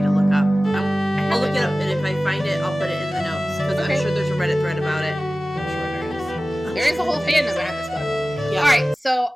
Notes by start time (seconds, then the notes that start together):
Already playing: G2 D3 G3 B3
0.65 A4
0.70 G2
0.75 G4
1.13 D3
1.55 E3 A4
1.91 C5
1.96 B3 B4
2.38 E3 D5
2.81 E5
3.13 F#5
3.17 F#2 E5
3.57 D3 D5
4.00 B4
4.32 B4
4.37 A3 A4
4.82 G4
5.18 F#4
5.55 E2 G4
5.95 B3
6.01 A4
6.11 G4
6.19 F#4
6.28 G4 B4
6.34 E3 A4
6.73 C4 B4
7.14 E3 D5
7.57 E5
7.89 F#5
7.95 D2 E5
8.36 A2 D5
8.76 D3 C5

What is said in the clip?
to look up. I'm. I I'll look it up, and if I find it, I'll put it in the notes because I'm sure there's a Reddit thread about it. I'm sure there is. I'm There is sure a whole there is. fandom behind this book. Yeah, All right, so